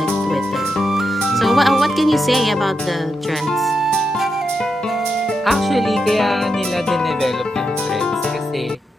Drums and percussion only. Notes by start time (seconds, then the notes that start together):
0.08 shaker
0.20 shaker
0.42 shaker
0.65 shaker
1.21 shaker
1.78 shaker
2.00 shaker
2.23 shaker
2.34 shaker
2.79 shaker
3.25 shaker
3.36 shaker
3.70 shaker
3.93 shaker
4.16 shaker
4.49 shaker
5.05 shaker
5.17 shaker
5.28 shaker
5.51 shaker
5.96 shaker
6.07 shaker
6.41 shaker
6.63 shaker
6.86 shaker
7.20 shaker
7.77 shaker
8.00 shaker
8.23 shaker
8.69 shaker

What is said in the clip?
like Twitter. So, wha- what can you say about the threads? Actually, kaya nila dinevelop yung threads kasi